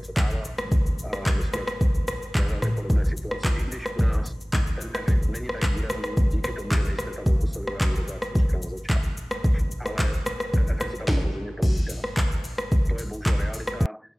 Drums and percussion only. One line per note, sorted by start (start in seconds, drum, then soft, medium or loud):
0.04 shaker medium
0.16 kick loud
0.16 clap medium
0.16 shaker medium
0.30 shaker soft
0.45 shaker medium
0.58 cross-stick loud
0.58 shaker soft
0.72 kick loud
0.72 shaker medium
0.86 shaker medium
0.99 shaker medium
1.13 cross-stick medium
1.13 shaker soft
1.26 kick medium
1.26 clap medium
1.26 shaker medium
1.41 shaker medium
1.53 cross-stick loud
1.53 shaker medium
1.67 cross-stick loud
1.67 shaker soft
1.81 kick loud
1.81 shaker medium
1.94 shaker medium
2.08 cross-stick loud
2.08 shaker loud
2.22 shaker medium
2.35 kick loud
2.35 clap medium
2.35 shaker medium
2.49 shaker medium
2.62 cross-stick medium
2.62 mid tom medium
2.62 shaker medium
2.77 shaker soft
2.90 kick loud
2.90 shaker medium
3.04 shaker medium
3.17 shaker medium
3.31 cross-stick medium
3.44 kick medium
3.44 clap medium
3.44 shaker medium
3.59 shaker medium
3.72 shaker medium
3.86 cross-stick medium
3.86 shaker soft
3.99 kick loud
3.99 shaker medium
4.13 shaker medium
4.26 shaker medium
4.40 shaker medium
4.53 kick loud
4.53 clap medium
4.53 shaker medium
4.67 shaker medium
4.81 shaker medium
4.95 cross-stick loud
4.95 shaker medium
5.08 kick loud
5.08 shaker medium
5.22 shaker medium
5.35 shaker loud
5.49 cross-stick medium
5.62 kick medium
5.62 clap medium
5.62 shaker medium
5.77 shaker medium
5.90 cross-stick loud
5.90 shaker medium
6.04 cross-stick medium
6.04 shaker soft
6.17 kick loud
6.17 shaker medium
6.31 shaker medium
6.44 cross-stick loud
6.44 shaker medium
6.59 shaker medium
6.71 kick loud
6.71 clap medium
6.71 shaker medium
6.85 shaker medium
6.99 cross-stick medium
6.99 shaker loud
7.13 shaker medium
7.26 kick loud
7.26 shaker medium
7.41 shaker medium
7.53 shaker loud
7.67 cross-stick medium
7.80 kick loud
7.80 clap loud
7.80 shaker medium
7.95 shaker medium
8.08 shaker medium
8.22 cross-stick medium
8.22 shaker soft
8.35 kick loud
8.35 shaker medium
8.49 shaker medium
8.62 shaker medium
8.77 shaker medium
8.89 kick loud
8.89 clap medium
8.89 shaker medium
9.03 shaker medium
9.17 shaker medium
9.31 cross-stick loud
9.31 shaker soft
9.44 kick loud
9.44 shaker medium
9.59 shaker medium
9.71 shaker medium
9.86 cross-stick medium
9.86 shaker soft
9.98 kick medium
9.98 clap medium
9.98 shaker medium
10.14 shaker medium
10.26 cross-stick loud
10.26 shaker medium
10.40 cross-stick medium
10.40 shaker soft
10.54 kick loud
10.54 shaker medium
10.67 shaker soft
10.80 cross-stick loud
10.80 shaker loud
10.95 shaker medium
11.08 kick loud
11.08 snare medium
11.62 kick loud
11.62 crash loud
11.62 shaker medium
11.77 shaker medium
11.89 open hi-hat medium
11.89 shaker loud
12.04 cross-stick medium
12.17 kick loud
12.17 clap medium
12.17 shaker medium
12.32 shaker medium
12.44 open hi-hat medium
12.44 shaker medium
12.58 cross-stick loud
12.58 shaker soft
12.72 kick loud
12.72 shaker medium
12.85 shaker medium
12.98 open hi-hat medium
12.98 shaker loud
13.13 shaker medium
13.25 kick loud
13.25 clap loud
13.25 shaker medium
13.40 shaker medium
13.54 open hi-hat medium
13.54 shaker medium
13.67 cross-stick loud
13.67 shaker medium
13.81 kick loud
13.81 shaker medium